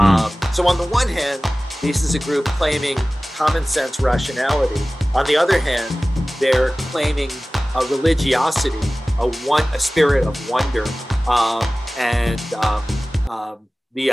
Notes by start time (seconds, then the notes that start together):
0.05 closed hi-hat, high conga, low conga, shaker
0.18 open hi-hat, shaker
0.31 closed hi-hat, shaker
0.43 kick, clap, closed hi-hat, shaker
0.56 closed hi-hat, shaker
0.68 kick, open hi-hat, low conga, shaker
0.82 closed hi-hat, shaker
0.94 kick, closed hi-hat, shaker
1.07 closed hi-hat, shaker
1.19 open hi-hat, shaker
1.33 closed hi-hat, shaker
1.45 kick, clap, closed hi-hat, shaker
1.59 shaker
1.70 open hi-hat, shaker
1.83 closed hi-hat, high conga, shaker
1.96 kick, closed hi-hat, shaker
2.09 closed hi-hat, high conga, low conga, shaker
2.21 open hi-hat, shaker
2.34 closed hi-hat, shaker
2.47 kick, clap, closed hi-hat, shaker
2.60 closed hi-hat, shaker
2.72 open hi-hat, low conga, shaker
2.85 closed hi-hat, shaker
2.98 kick, clap, closed hi-hat, shaker
3.11 closed hi-hat, shaker
3.23 open hi-hat, shaker
3.36 closed hi-hat, shaker
3.48 kick, clap, closed hi-hat, shaker
3.62 shaker
3.74 open hi-hat, shaker
3.87 closed hi-hat, shaker
3.99 kick, closed hi-hat, shaker
4.13 closed hi-hat, high conga, low conga, shaker
4.25 open hi-hat, shaker
4.38 closed hi-hat, shaker
4.50 kick, clap, closed hi-hat, shaker
4.63 closed hi-hat, shaker
4.76 kick, open hi-hat, low conga, shaker
4.89 closed hi-hat, shaker
5.01 kick, closed hi-hat, shaker
5.14 closed hi-hat, shaker
5.26 clap, open hi-hat, shaker
5.40 closed hi-hat, shaker
5.52 kick, clap, closed hi-hat, shaker
5.65 closed hi-hat, shaker
5.77 open hi-hat, shaker
5.90 closed hi-hat, high conga, shaker
6.02 kick, closed hi-hat, shaker
6.16 closed hi-hat, high conga, low conga, shaker
6.28 open hi-hat, shaker
6.41 closed hi-hat, shaker
6.53 kick, clap, closed hi-hat, shaker
6.67 closed hi-hat, shaker
6.78 open hi-hat, low conga, shaker
6.92 closed hi-hat, shaker
7.04 kick, clap, closed hi-hat, shaker
7.17 closed hi-hat, shaker
7.30 open hi-hat, shaker
7.43 closed hi-hat, shaker
7.55 kick, clap, closed hi-hat, shaker
7.69 shaker
7.80 open hi-hat, shaker
7.94 closed hi-hat, shaker
8.06 kick, closed hi-hat, shaker
8.19 closed hi-hat, high conga, low conga, shaker
8.31 open hi-hat, shaker
8.45 closed hi-hat, shaker
8.57 kick, clap, closed hi-hat, shaker
8.70 closed hi-hat, shaker
8.82 kick, open hi-hat, low conga, shaker
8.96 closed hi-hat, shaker
9.08 kick, closed hi-hat, shaker
9.21 closed hi-hat, shaker
9.33 open hi-hat, shaker
9.46 closed hi-hat, shaker
9.59 kick, clap, closed hi-hat, shaker
9.73 shaker
9.84 open hi-hat, shaker
9.97 closed hi-hat, high conga, shaker
10.09 kick, closed hi-hat, shaker
10.22 closed hi-hat, high conga, low conga, shaker
10.35 open hi-hat, shaker
10.48 closed hi-hat, shaker
10.60 kick, clap, closed hi-hat, shaker
10.73 closed hi-hat, shaker
10.85 open hi-hat, low conga, shaker
10.99 closed hi-hat, shaker
11.11 kick, clap, closed hi-hat, shaker
11.24 closed hi-hat, shaker
11.36 open hi-hat, shaker
11.50 closed hi-hat, shaker
11.62 kick, clap, closed hi-hat, shaker
11.76 shaker
11.87 open hi-hat, shaker
12.00 closed hi-hat, shaker
12.12 kick, closed hi-hat, shaker
12.26 closed hi-hat, high conga, low conga, shaker
12.38 open hi-hat, shaker
12.51 closed hi-hat, shaker
12.63 kick, clap, closed hi-hat, shaker
12.77 closed hi-hat, shaker
12.89 kick, open hi-hat, low conga, shaker
13.02 closed hi-hat, shaker
13.14 kick, closed hi-hat, shaker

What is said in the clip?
um, so on the one hand this is a group claiming common sense rationality on the other hand they're claiming a religiosity a one a spirit of wonder um, and um, um, the